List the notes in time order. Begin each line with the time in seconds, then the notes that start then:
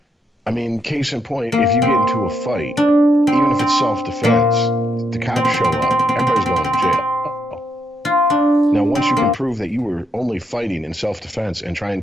1.52 A#3
1.82 C4
2.77 D4
3.27 C4
3.59 C4
4.23 A#2 A#3
5.36 C4
5.45 C4
5.54 C4
5.64 C4
5.72 C4
5.82 C4
5.91 C4
5.99 C4
6.09 C4
6.19 C4
6.27 C4
6.36 C4
6.46 C4
6.56 C4
6.64 C4
6.73 C4
6.82 C4
6.93 C4
8.05 F4
8.30 D4
8.95 C4
9.17 A#3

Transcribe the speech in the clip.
I mean, case in point, if you get into a fight, even if it's self defense, the cops show up, everybody's going to jail. Now, once you can prove that you were only fighting in self defense and trying